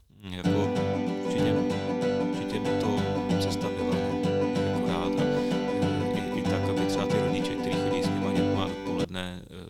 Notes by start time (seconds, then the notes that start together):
0.44 G2 D3 G3 B3 D4 B4
0.62 G3 B3 D4 B4
0.75 G2 D3 G3 B3 D4 B4
0.93 G3 B3 D4 B4
1.06 G3 B3 D4 B4
1.25 G3 B3 D4 B4
1.38 G2 D3 G3 B3 D4 B4
1.56 G3 B3 D4 B4
1.69 G2 D3 G3 B3 D4 B4
1.87 G3 B3 D4 B4
2.01 G2 D3 G3 B3 D4 B4
2.19 G3 B3 D4 B4
2.33 G3 B3 D4 B4
2.52 G3 B3 D4 B4
2.64 G2 D3 G3 B3 D4 B4
2.83 G3 B3 D4 B4
2.97 G2 D3 G3 B3 D4 B4
3.15 G3 B3 D4 B4
3.29 G2 D3 G3 B3 D4 B4
3.48 G3 B3 D4 B4
3.61 G3 B3 D4 B4
3.78 G3 B3 D4 B4
3.91 G2 D3 G3 B3 D4 B4
4.10 G3 B3 D4 B4
4.23 G2 D3 G3 B3 D4 B4
4.41 G3 B3 D4 B4
4.55 G2 D3 G3 B3 D4 B4
4.73 G3 B3 D4 B4
4.86 G3 B3 D4 B4
5.04 G3 B3 D4 B4
5.17 G2 D3 G3 B3 D4 B4
5.36 G3 B3 D4 B4
5.50 G2 D3 G3 B3 D4 B4
5.68 G3 B3 D4 B4
5.82 G2 D3 G3 B3 D4 B4
6.00 G3 B3 D4 B4
6.13 G3 B3 D4 B4
6.32 G3 B3 D4 B4
6.45 G2 D3 G3 B3 D4 B4
6.63 G3 B3 D4 B4
6.76 G2 D3 G3 B3 D4 B4
6.96 G3 B3 D4 B4
7.09 G2 D3 G3 B3 D4 B4
7.27 G3 B3 D4 B4
7.39 G3 B3 D4 B4
7.58 G3 B3 D4 B4
7.71 G2 D3 G3 B3 D4 B4
7.91 G3 B3 D4 B4
8.03 G2 D3 G3 B3 D4 B4
8.21 G3 B3 D4 B4
8.35 G2 D3 G3 B3 D4 B4
8.54 G3 B3 D4 B4
8.67 G3 B3 D4 B4
8.85 G3 B3 D4 B4
8.99 G2 D3 G3 B3 D4 B4